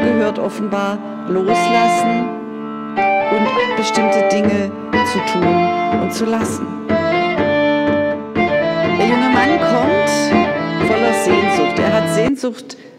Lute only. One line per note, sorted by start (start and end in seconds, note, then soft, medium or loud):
0.00 0.21 D3 medium
1.48 1.97 F3 medium
1.98 2.21 F3 medium
2.97 3.22 G3 medium
3.20 3.45 A3 medium
3.46 3.55 C4 medium
3.56 3.69 B3 medium
3.70 3.95 A3 medium
3.95 4.29 G3 medium
4.93 5.04 B3 medium
5.05 5.16 B3 medium
5.18 5.43 A3 medium
5.43 6.12 F3 medium
6.89 7.12 E3 medium
7.14 7.39 F3 medium
7.38 8.08 D3 medium
8.36 8.49 F3 medium
8.49 8.61 D3 medium
8.62 8.84 E3 medium
8.87 9.11 F3 medium
9.12 9.36 A3 medium
9.36 9.48 G3 medium
9.48 9.60 F3 medium
9.60 9.82 E3 medium
9.83 10.33 D3 medium
10.33 10.45 F3 medium
10.46 10.57 D3 medium
10.57 10.82 E3 medium
10.82 10.94 F3 medium
10.94 11.06 G3 medium
11.06 11.31 A3 medium
11.30 11.42 F3 medium
11.43 11.53 G3 medium
11.53 11.79 F3 medium
11.78 12.28 E3 medium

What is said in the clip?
gehört offenbar Loslassen und bestimmte Dinge zu tun und zu lassen. Der junge Mann kommt voller Sehnsucht. Er hat Sehnsucht